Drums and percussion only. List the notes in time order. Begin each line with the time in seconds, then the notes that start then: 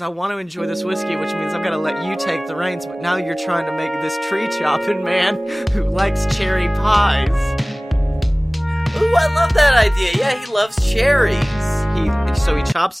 5.67 kick, closed hi-hat
5.99 closed hi-hat
6.31 snare, closed hi-hat
6.94 closed hi-hat
7.26 kick
7.58 snare, closed hi-hat
7.91 kick
8.22 kick, closed hi-hat
8.54 closed hi-hat
8.86 snare, closed hi-hat
9.50 kick, closed hi-hat
9.82 kick
10.13 snare, closed hi-hat
10.46 closed hi-hat
10.78 kick
11.42 snare
12.37 kick